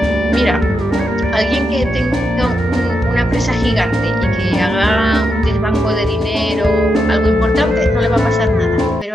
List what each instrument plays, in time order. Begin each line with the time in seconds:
Already playing: hammered dulcimer G3, clarinet D5
0.02 double bass D2, kick, snare
0.32 hammered dulcimer G3 A#3 D4, clarinet A#4, snare
0.48 clarinet A#4
0.61 double bass G1, clarinet A4, kick
0.75 clarinet G4, snare
0.91 hammered dulcimer G3 A#3 D4, clarinet A#4, snare
0.99 clarinet C#5
1.07 clarinet A#4
1.22 double bass D2, clarinet D5, kick
1.50 hammered dulcimer G3 A#3 D4, snare
1.67 snare
1.82 double bass A#1, clarinet C#5, kick
1.98 snare
2.11 hammered dulcimer F3 A#3 D4, clarinet D5, snare
2.42 double bass F2, clarinet A#4, kick, snare
2.50 clarinet A4
2.57 clarinet A#4, snare
2.72 hammered dulcimer F3 A#3 D4, snare
2.76 clarinet A#4
2.89 clarinet A4
3.02 double bass A#1, clarinet A#4, kick
3.32 hammered dulcimer F3 A#3 D4, snare
3.49 clarinet A4
3.62 double bass A1, clarinet A#4, kick, snare
3.77 snare
3.92 hammered dulcimer F3 A#3 D4, snare
4.23 double bass G1, clarinet C#5, kick
4.38 snare
4.51 hammered dulcimer G3 A#3 D4, snare
4.55 clarinet D5
4.68 snare
4.83 double bass D2, clarinet A#4, kick, snare
5.11 hammered dulcimer G3 A#3 D4, clarinet A#4, snare
5.31 clarinet A4
5.43 double bass A1, clarinet G4, kick
5.72 hammered dulcimer E3 A3 C#4, snare
5.90 snare
6.04 double bass E2, kick, snare
6.20 snare
6.34 hammered dulcimer E3 A3 C#4, snare
6.49 snare
6.63 double bass D2, clarinet G#4, kick
6.95 hammered dulcimer F3 A3 D4, clarinet A4, snare
7.25 double bass B1, kick
7.41 snare
7.55 hammered dulcimer F3 A3 D4, clarinet B4, snare
7.70 clarinet C5
7.86 double bass A1, clarinet B4, kick
8.01 snare
8.16 hammered dulcimer A3 C4 E4, clarinet A4, snare
8.47 double bass E2, clarinet F4, kick
8.78 hammered dulcimer A3 C4 E4, snare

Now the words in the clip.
mira, alguien que tenga una empresa gigante y que haga un desbanco de dinero, algo importante, no le va a pasar nada. Pero